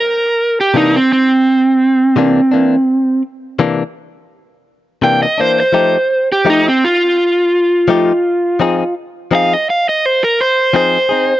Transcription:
<<
  \new Staff \with { instrumentName = "Overdriven electric guitar" } { \time 4/4 \key f \major \tempo 4 = 84 bes'8. g'16 ees'16 c'16 c'2~ c'8~ | c'8 r2 r8 g''16 ees''16 c''16 c''16~ | c''8. g'16 ees'16 c'16 f'2~ f'8~ | f'8 r8 f''16 ees''16 f''16 ees''16 c''16 bes'16 c''8 c''4 | }
  \new Staff \with { instrumentName = "Clean electric guitar" } { \time 4/4 \key f \major r4 <c e bes d'>8 r4. <c e bes d'>8 <e bes d'>8 | r4 <c e bes d'>8 r4. <c e bes d'>8 <e bes d'>8 | <f a ees' g'>8 r8 <f a ees' g'>8 r4. <f a ees' g'>8 r8 | <f c' ees' aes'>8 r8 <f c' ees' aes'>8 r4. <f c' ees' aes'>8 <c' ees' aes'>8 | }
>>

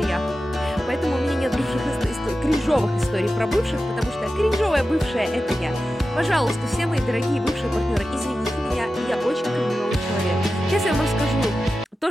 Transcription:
<<
  \new Staff \with { instrumentName = "Steel-string acoustic guitar" } { \time 4/4 \key a \major \tempo 4 = 121 <d a d' fis'>8 <a d' fis'>8 <d a d' fis'>8 <fis gis b e'>8 <fis gis b e'>8 <fis gis b e'>8 <e, b, fis gis b e'>8 <fis gis b e'>8 | <a, e b cis' e'>8 <b cis' e'>8 <a, e b cis' e'>8 <a c' f'>8 <f a c' f'>8 <a c' f'>8 <a, f a c' f'>8 <a c' f'>8 | <d a d' fis'>8 <a d' fis'>8 <d a d' fis'>8 <fis gis b e'>8 <fis gis b e'>8 <fis gis b e'>8 <e, b, fis gis b e'>8 <fis gis b e'>8 | <a, e b cis' e'>8 <b cis' e'>8 <a, e b cis' e'>8 <a c' f'>8 <f a c' f'>8 <a c' f'>8 <a, f a c' f'>8 <a c' f'>8 |
<d a d' fis'>8 <a d' fis'>8 <d a d' fis'>8 <e gis b fis'>8 <e gis b fis'>8 <e gis b fis'>8 <e, b, e gis b fis'>8 <e gis b fis'>8 | <fis, cis fis a cis' gis'>8 <fis a cis' gis'>8 <fis, cis fis a cis' gis'>8 <fis a cis' gis'>8 <e a cis' a'>8 <a cis' a'>8 <a, e a cis' a'>8 <a cis' a'>8 | }
  \new Staff \with { instrumentName = "Overdriven electric guitar" } { \time 4/4 \key a \major r1 | r1 | r1 | r1 |
r1 | <fis, cis fis a cis' fis'>4 <fis a cis' fis'>8 <fis a cis' fis'>8 <a, e a cis' e'>8 <a cis' e'>4 <a cis' e'>8 | }
  \new Staff \with { instrumentName = "Upright bass" } { \clef bass \time 4/4 \key a \major d,4. e,4. bes,,4 | a,,4. a,,4. c,4 | d,4. e,4. b,,4 | a,,4. a,,4. cis,4 |
d,4. e,8 r2 | fis,2 a,,4. a,8 | }
  \new DrumStaff \with { instrumentName = "Drums" } \drummode { \time 4/4 r4 r4 r4 r4 | <hh bd>8 hh8 <hh ss>8 hh8 <hh bd>8 hh8 <hh ss>8 hh8 | <hh bd>8 hh8 <hh ss>8 hh8 <hh bd>8 hh8 <hh ss>8 hh8 | <hh bd>8 hh8 <hh ss>8 hh8 <hh bd>8 hh8 <hh ss>8 hh8 |
<hh bd>8 hh8 <hh ss>8 hh8 r4 r4 | <cymc bd>8 hh8 <hh sn>8 hh8 hh8 hh8 <hh sn>8 <hh bd>8 | }
>>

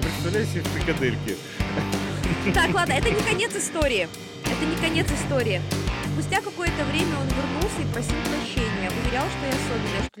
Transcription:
<<
  \new Staff \with { instrumentName = "Tonewheel organ" } { \time 4/4 \key g \minor \tempo 4 = 95 << { f''8 r2. r8 | r1 | r1 | r1 | } \\ { <bes d' g' bes'>1 | <d' g' bes'>1 | <d' g' bes'>1 | <d' g' bes'>1 | } >> }
  \new Staff \with { instrumentName = "Overdriven electric guitar" } { \clef bass \time 4/4 \key g \minor <g, d>16 <g, d>16 <g, d>8 <g, d>16 <bes, f>16 <g, d>8 r8 <g, d g>8. <g, d>16 <f, c f>8~ | <f, c f>16 <g, d>16 <g, d>16 <bes, f bes>8 r4. r16 <bes, f bes>8. <g, d>16 | <g, d>16 <g, d>16 <g, d>8 <g, d>16 <bes, f>16 <g, d>8 r8 <g, d g>8. <g, d>16 <f, c f>8~ | <f, c f>16 <g, d>16 <g, d>16 <bes, f bes>8 r16 <bes, f>16 <g, d>16 <f, c>16 <c g c'>8. <g, d g>8 <bes, f>16 <f c'>16 | }
  \new Staff \with { instrumentName = "Overdriven electric guitar" } { \clef bass \time 4/4 \key g \minor <g, d>16 <g, d>16 <g, d>8 <g, d>16 <bes, f>16 <g, d>8 r8 <g, d g>8. <g, d>16 <f, c f>8~ | <f, c f>16 <g, d>16 <g, d>16 <bes, f bes>8 r4. r16 <bes, f bes>8. <g, d>16 | <g, d>16 <g, d>16 <g, d>8 <g, d>16 <bes, f>16 <g, d>8 r8 <g, d g>8. <g, d>16 <f, c f>8~ | <f, c f>16 <g, d>16 <g, d>16 <bes, f bes>8 r16 <bes, f>16 <g, d>16 <f, c>16 <c g c'>8. <g, d g>8 <bes, f>16 <f c'>16 | }
  \new Staff \with { instrumentName = "Picked electric bass" } { \clef bass \time 4/4 \key g \minor g,,16 g,,16 g,,8 g,,16 bes,,16 g,,8 r8 g,,8. g,,16 f,,8~ | f,,16 g,,16 g,,16 bes,,8 r4. r16 bes,,8. g,,16 | g,,16 g,,16 g,,8 g,,16 bes,,16 g,,8 r8 g,,8. g,,16 f,,8~ | f,,16 g,,16 g,,16 bes,,8 r16 bes,,16 g,,16 f,,16 c,8. g,,8 bes,,16 f,16 | }
  \new DrumStaff \with { instrumentName = "Drums" } \drummode { \time 4/4 <cymc bd>8 cymr8 <cymr sn>16 bd16 cymr8 cymr8 <bd cymr>8 <cymr sn>8 <bd cymr>16 sn16 | <bd cymr>8 cymr16 bd16 <cymr sn>8 cymr8 <bd cymr>8 cymr8 <cymr sn>8 cymr8 | <bd cymr>8 cymr8 <cymr sn>16 bd16 cymr8 cymr8 <bd cymr>8 <cymr sn>8 <bd cymr>8 | <bd cymr>8 cymr16 bd16 <cymr sn>8 <bd cymr>8 cymr16 bd16 cymr8 <cymr sn>8 sn16 tomfh16 | }
>>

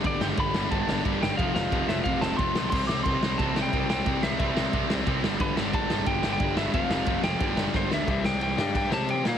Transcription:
<<
  \new Staff \with { instrumentName = "Lead electric guitar" } { \time 4/4 \key c \major \tempo 4 = 179 d''8 g''8 b''4 a''4 r8 g''8 | f''8 f''4 e''8 f''8 a''8 c'''4 | c'''8 d'''8 c'''4 a''8. g''8. g''8~ | g''8 e''8 e''2 r4 |
b'8 d''8 a''4 g''8. g''8. e''8 | f''4. g''4. c''8 e''8 | e''8 g''8 g''8 g''8 g''8 a''8 g''8 f''8 | }
  \new Staff \with { instrumentName = "Distorted electric guitar" } { \clef bass \time 4/4 \key c \major <g, d g>8 <g, d g>8 <g, d g>8 <g, d g>8 <g, d g>8 <g, d g>8 <g, d g>8 <g, d g>8 | <f, c f>8 <f, c f>8 <f, c f>8 <f, c f>8 <f, c f>8 <f, c f>8 <f, c f>8 <f, c f>8 | <c g c'>8 <c g c'>8 <c g c'>8 <c g c'>8 <c g c'>8 <c g c'>8 <c g c'>8 <c g c'>8 | <c g c'>8 <c g c'>8 <c g c'>8 <c g c'>8 <c g c'>8 <c g c'>8 <c g c'>8 <g, d g>8 |
<g, d g>8 <g, d g>8 <g, d g>8 <g, d g>8 <g, d g>8 <g, d g>8 <g, d g>8 <g, d g>8 | <f, c f>8 <f, c f>8 <f, c f>8 <f, c f>8 <g, d g>8 <g, d g>8 <g, d g>8 <g, d g>8 | <c g c'>4. <g d' g'>4 <c' g' c''>4 <bes f' bes'>8 | }
  \new Staff \with { instrumentName = "Distorted electric guitar" } { \clef bass \time 4/4 \key c \major <g, d g>8 <g, d g>8 <g, d g>8 <g, d g>8 <g, d g>8 <g, d g>8 <g, d g>8 <g, d g>8 | <f, c f>8 <f, c f>8 <f, c f>8 <f, c f>8 <f, c f>8 <f, c f>8 <f, c f>8 <f, c f>8 | <c g c'>8 <c g c'>8 <c g c'>8 <c g c'>8 <c g c'>8 <c g c'>8 <c g c'>8 <c g c'>8 | <c g c'>8 <c g c'>8 <c g c'>8 <c g c'>8 <c g c'>8 <c g c'>8 <c g c'>8 <g, d g>8 |
<g, d g>8 <g, d g>8 <g, d g>8 <g, d g>8 <g, d g>8 <g, d g>8 <g, d g>8 <g, d g>8 | <f, c f>8 <f, c f>8 <f, c f>8 <f, c f>8 <g, d g>8 <g, d g>8 <g, d g>8 <g, d g>8 | r1 | }
  \new Staff \with { instrumentName = "Picked electric bass" } { \clef bass \time 4/4 \key c \major g,,8 g,,8 g,,8 g,,8 g,,8 g,,8 g,,8 g,,8 | f,,8 f,,8 f,,8 f,,8 f,,8 f,,8 f,,8 b,,8 | c,8 c,8 c,8 c,8 c,8 c,8 c,8 c,8 | c,8 c,8 c,8 c,8 c,8 c,8 c,8 g,,8 |
g,,8 g,,8 g,,8 g,,8 g,,8 g,,8 g,,8 g,,8 | f,,8 f,,8 f,,8 f,,8 g,,8 g,,8 g,,8 d,8 | c,4. g,4 c4 bes,8 | }
  \new DrumStaff \with { instrumentName = "Drums" } \drummode { \time 4/4 <bd cymr>8 sn8 <bd cymr>8 sn8 <bd cymr>8 sn8 <bd cymr>8 sn8 | <bd cymr>8 sn8 <bd cymr>8 sn8 <bd cymr>8 sn8 <bd cymr>8 sn8 | <cymc bd>8 sn8 <bd cymr>8 sn8 <bd cymr>8 sn8 <bd cymr>8 sn8 | <bd cymr>8 sn8 <bd cymr>8 sn8 <bd cymr>8 sn8 <bd cymr>8 sn8 |
<bd cymr>8 sn8 <bd cymr>8 sn8 <bd cymr>8 sn8 <bd cymr>8 sn8 | <bd cymr>8 sn8 <bd cymr>8 sn8 <bd cymr>8 sn8 <bd sn>8 sn8 | <cymc bd>8 sn8 cymc8 sn8 <cymc bd>8 sn8 cymc8 sn8 | }
>>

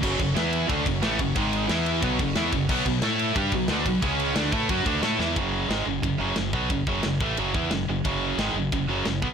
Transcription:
<<
  \new Staff \with { instrumentName = "String section" } { \time 4/4 \key fis \minor \tempo 4 = 179 <a' cis'' fis'' cis'''>4 <e' b' b'' e'''>4 <a' cis'' fis'' cis'''>2 | <dis' gis' gis'' dis'''>4 <e' b' b'' e'''>4 <a' cis'' fis'' cis'''>2 | <fis' b' b'' fis'''>4 <e' a' a'' e'''>4 <fis' b' b'' fis'''>2 | <gis' cis'' cis''' gis'''>4 <fis' b' b'' fis'''>2. |
r1 | r1 | r1 | }
  \new Staff \with { instrumentName = "Overdriven electric guitar" } { \clef bass \time 4/4 \key fis \minor <fis, cis fis>8 <fis, cis>8 <e b e'>4 <d a d'>8 <fis, cis>8 <a, e a>8 <fis, cis>8 | <gis, dis gis>4 <e b e'>4 <b, fis b>8 <fis, cis>8 <e b e'>8 <fis, cis>8 | <b, fis b>8 <b, fis>8 <a e' a'>4 <g d' g'>8 <b, fis>8 <d a d'>8 <b, fis>8 | <cis gis cis'>4 <d a d'>8 <a e' a'>8 <fis cis' fis'>8 <d a d'>8 <a e' a'>8 <e b e'>8 |
r1 | r1 | r1 | }
  \new Staff \with { instrumentName = "Distorted electric guitar" } { \clef bass \time 4/4 \key fis \minor <fis, cis fis>8 <fis, cis>8 <e b e'>4 <d a d'>8 <fis, cis>8 <a, e a>8 <fis, cis>8 | <gis, dis gis>4 <e b e'>4 <b, fis b>8 <fis, cis>8 <e b e'>8 <fis, cis>8 | <b, fis b>8 <b, fis>8 <a e' a'>4 <g d' g'>8 <b, fis>8 <d a d'>8 <b, fis>8 | <cis gis cis'>4 <d a d'>8 <a e' a'>8 <fis cis' fis'>8 <d a d'>8 <a e' a'>8 <e b e'>8 |
<fis, cis fis>4 <gis, dis gis>8 <fis, cis>8 <fis, cis>8 <fis, cis fis>8 <fis, cis>8 <b, fis b>8 | <fis, cis>8 <fis, cis fis>8 <fis, cis>8 <a, e a>8 <fis, cis fis>8 <e b e'>8 <fis, cis>8 <fis, cis>8 | <fis, cis fis>4 <gis, dis gis>8 <fis, cis>8 <fis, cis>8 <fis, cis fis>8 <fis, cis>8 <b, fis b>8 | }
  \new Staff \with { instrumentName = "Distorted electric guitar" } { \clef bass \time 4/4 \key fis \minor <fis, cis fis>8 <fis, cis>8 <e b e'>4 <d a d'>8 <fis, cis>8 <a, e a>8 <fis, cis>8 | <gis, dis gis>4 <e b e'>4 <b, fis b>8 <fis, cis>8 <e b e'>8 <fis, cis>8 | <b, fis b>8 <b, fis>8 <a e' a'>4 <g d' g'>8 <b, fis>8 <d a d'>8 <b, fis>8 | <cis gis cis'>4 <d a d'>8 <a e' a'>8 <fis cis' fis'>8 <d a d'>8 <a e' a'>8 <e b e'>8 |
<fis, cis fis>4 <gis, dis gis>8 <fis, cis>8 <fis, cis>8 <fis, cis fis>8 <fis, cis>8 <b, fis b>8 | <fis, cis>8 <fis, cis fis>8 <fis, cis>8 <a, e a>8 <fis, cis fis>8 <e b e'>8 <fis, cis>8 <fis, cis>8 | <fis, cis fis>4 <gis, dis gis>8 <fis, cis>8 <fis, cis>8 <fis, cis fis>8 <fis, cis>8 <b, fis b>8 | }
  \new Staff \with { instrumentName = "Fingered electric bass" } { \clef bass \time 4/4 \key fis \minor fis,,8 fis,,8 e,4 d,8 fis,,8 a,,8 fis,,8 | gis,,4 e,4 b,,8 fis,,8 e,8 fis,,8 | b,,8 b,,8 a,4 g,8 b,,8 d,8 b,,8 | cis,4 d,8 a,8 fis,8 d,8 a,8 e,8 |
fis,,4 gis,,8 fis,,8 fis,,8 fis,,8 fis,,8 b,,8 | fis,,8 fis,,8 fis,,8 a,,8 fis,,8 e,8 fis,,8 fis,,8 | fis,,4 gis,,8 fis,,8 fis,,8 fis,,8 fis,,8 b,,8 | }
  \new DrumStaff \with { instrumentName = "Drums" } \drummode { \time 4/4 <cymc bd>8 <bd cymr>8 <cymr sn>8 cymr8 <bd cymr>8 <bd cymr>8 <cymr sn>8 <bd cymr>8 | <bd cymr>8 cymr8 <cymr sn>8 cymr8 <bd cymr>8 <bd cymr>8 <cymr sn>8 <bd cymr>8 | <cymc bd>8 <bd cymr>8 <cymr sn>8 cymr8 <bd cymr>8 <bd cymr>8 <cymr sn>8 <bd cymr>8 | <bd cymr>8 cymr8 <cymr sn>8 <bd cymr>8 <bd cymr>8 <bd cymr>8 <cymr sn>8 sn8 |
<bd rb>4 <rb sn>4 <bd rb>4 <rb sn>8 bd8 | <bd rb>8 bd8 <rb sn>8 bd8 rb8 bd8 <rb sn>4 | <bd rb>4 <rb sn>4 <bd rb>4 <rb sn>8 bd8 | }
>>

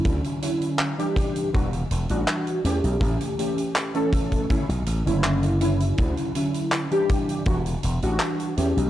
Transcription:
<<
  \new Staff \with { instrumentName = "Synth keys" } { \time 4/4 \key e \dorian \tempo 4 = 81 <d fis cis' e'>8 <d fis cis' e'>8. <e g d' g'>8. <e g d' fis'>16 r8 <e g d' fis'>8. <e a cis' g'>8~ | <e a cis' g'>8 <e a cis' g'>8. <e a cis' a'>8. <d a cis' e'>16 r8 <d a cis' e'>8. <d fis cis' e'>8~ | <d fis cis' e'>8 <d fis cis' e'>8. <e g d' g'>8. <e g d' fis'>16 r8 <e g d' fis'>8. <e a cis' g'>8 | }
  \new Staff \with { instrumentName = "Slap bass" } { \clef bass \time 4/4 \key e \dorian d,16 r4. r16 e,,8 e,,16 a,,16 r8 e,16 b,,16 | a,,16 r2 b,,16 a,,16 fis,,4~ fis,,16 | d,16 r4. r16 e,,8 e,,16 a,,16 r8 e,16 b,,16 | }
  \new DrumStaff \with { instrumentName = "Drums" } \drummode { \time 4/4 <hh bd>16 hh16 hh16 hh16 <hc hh>16 hh16 <hh bd>16 hh16 <hh bd>16 hh16 hh16 hh16 <hc hh>16 hh16 hh16 hh16 | <hh bd>16 hh16 hh16 hh16 <hc hh>16 hh16 <hh bd>16 <hh bd>16 <hh bd>16 hh16 hh16 hh16 <hc hh>16 hh16 hh16 hh16 | <hh bd>16 hh16 hh16 hh16 <hc hh>16 hh16 <hh bd>16 hh16 <hh bd>16 hh16 hh16 hh16 <hc hh>16 hh16 hh16 hh16 | }
>>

